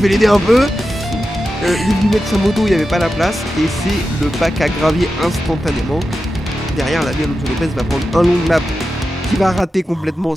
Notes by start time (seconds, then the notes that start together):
Already playing: D1
0.13 D#1 D#2 A#2, kick, ride
0.23 D1 D2 A2, kick
0.34 D1 D2 A2 D3, kick, ride
0.56 G#1 G#2 D#3, kick, ride
0.62 D5
0.68 D1 D2 A2, kick
0.78 D1 D2 A2, snare, ride
0.83 E5
0.90 D1 D2 A2, kick
1.00 F5, ride
1.11 D1 D2 A2, kick
1.23 A1 A2 E3, kick, ride
1.35 D1 D2 A2, kick
1.45 D1 D2 A2 D3 G5, kick, ride
1.66 D1 D2 A2 A5, snare, ride
1.89 D#1 D#2 A#2, kick, ride
2.01 D1 D2 A2, kick
2.12 D1 D2 A2 D3 D5, kick, ride
2.34 G#1 G#2 D#3, kick, ride
2.45 D1 D2 A2, kick
2.56 D1 D2 A2, snare, ride
2.68 D1 D2 A2, kick
2.79 ride
2.89 D1 D2 A2, kick
3.00 A1 A2 E3, kick, ride
3.12 D1 D2 A2, kick
3.23 D1 D2 A2, kick, ride
3.33 D#1 D#2 A#2 D#3
3.46 snare
3.55 D1 D2 A2 D3
3.68 mid tom
3.77 A#1 A#2 F3, floor tom
3.89 D1 D2 A2, kick, crash, china
4.00 D1 D2 A2, kick
4.23 D1 D2 A2, kick
4.34 G#1 G#2 D#3, snare, china
4.45 D1 D2 A2, kick
4.56 D1 D2 A2, kick
4.67 D1 D2 A2 D3, kick
4.79 china
4.90 D1 D2 A2, kick
5.00 D#1 D#2 A#2 D#3, kick
5.22 D1 D2 A2, snare, china
5.34 F1 F2 C3, kick
5.45 D1 D2 A2, kick
5.67 D1 D2 A2, kick, china
5.79 D1 D2 A2, kick
6.01 D1 D2 A2, kick
6.11 G#1 G#2 D#3, snare, china
6.23 D1 D2 A2, kick
6.35 D1 D2 A2, kick
6.46 D1 D2 A2 D3, kick
6.58 china
6.68 D1 D2 A2, kick
6.79 D#1 D#2 A#2 D#3, kick
7.02 D1 D2 A2, snare, china
7.13 F1 F2 C3, kick
7.24 D1 D2 A2, kick
7.46 D1 D2 A2, kick, china
7.57 D1 D2 A2, kick
7.80 D1 D2 A2, kick
7.90 G#1 G#2 D#3, snare, china
8.01 D1 D2 A2, kick
8.13 D1 D2 A2, kick
8.24 D1 D2 A2 D3, kick
8.35 china
8.46 D1 D2 A2, kick
8.57 D#1 D#2 A#2, kick
8.68 G#1 G#2 D#3, kick
8.80 D1 D2 A2 D3, snare, china
9.01 F1 F2 C3 F3, kick
9.24 D1 D2 A2, kick, china
9.34 D1 D2 A2, kick
9.56 D1 D2 A2